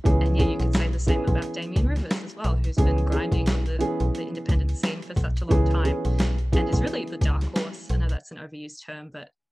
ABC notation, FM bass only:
X:1
M:4/4
L:1/16
Q:"Swing 16ths" 1/4=88
K:C#m
V:1 name="FM bass" clef=bass
C,,3 B,,,4 B,,, z2 C,,2 z2 B,,,2 | C,,3 B,,,4 B,,, z2 C,,2 z2 B,,,2 | C,,3 B,,,4 B,,, z2 C,,2 z2 B,,,2 |]